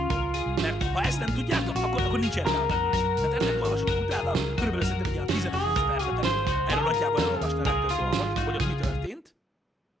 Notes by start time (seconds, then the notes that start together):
Already playing: F4
0.10 C#2 F4 A#4, kick, closed hi-hat
0.34 F4 G#4, closed hi-hat
0.46 C2
0.57 G#1, snare, closed hi-hat
0.81 C#2 D#4 F#4, kick, closed hi-hat
1.04 C#3 F4 G#4, kick, closed hi-hat
1.28 A#2, kick, closed hi-hat
1.51 A#1 C#4 F4, snare, closed hi-hat
1.75 A#1 F#4, closed hi-hat
1.98 F#1 F#4 A#4, kick, closed hi-hat
2.22 F4 G#4, closed hi-hat
2.34 F1
2.46 C#2 A#4, snare, closed hi-hat
2.70 F2 D#4 F#4 A#4, kick, closed hi-hat
2.93 F#2 F#4 A#4, kick, closed hi-hat
3.17 C#2, closed hi-hat
3.40 A#1 C#4 F#4, snare, closed hi-hat
3.63 G#1, closed hi-hat
3.87 F#1 F#4 A#4, kick, closed hi-hat
4.11 F4 G#4, closed hi-hat
4.23 F1
4.34 C#2, snare, closed hi-hat
4.58 F2 D#4 F#4, kick, closed hi-hat
4.81 F#2 F#4 A#4, kick, closed hi-hat
5.05 F#1, kick, closed hi-hat
5.28 F#1 C#4 F#4, snare, closed hi-hat
5.53 F1 G#4, open hi-hat
5.76 C#2 F4 A#4, kick, closed hi-hat
5.99 F4 G#4, closed hi-hat
6.04 F#4
6.11 A#1
6.23 G#1 C5, snare, closed hi-hat
6.47 C#2 D#4 F#4, kick, closed hi-hat
6.69 C#3 F4 G#4 A#4, kick, snare, closed hi-hat
6.93 G#2, closed hi-hat
7.17 F2 C#4 F4, snare, closed hi-hat
7.41 D#2 G#4, closed hi-hat
7.65 C#2 F4 G#4 A#4, kick, closed hi-hat
7.89 F4 G#4, closed hi-hat
8.00 C2
8.12 G#1, snare, closed hi-hat
8.36 G#2 D#4 F#4, kick, closed hi-hat
8.59 C#3 F4 G#4, kick, snare, closed hi-hat
8.83 C#2, kick, closed hi-hat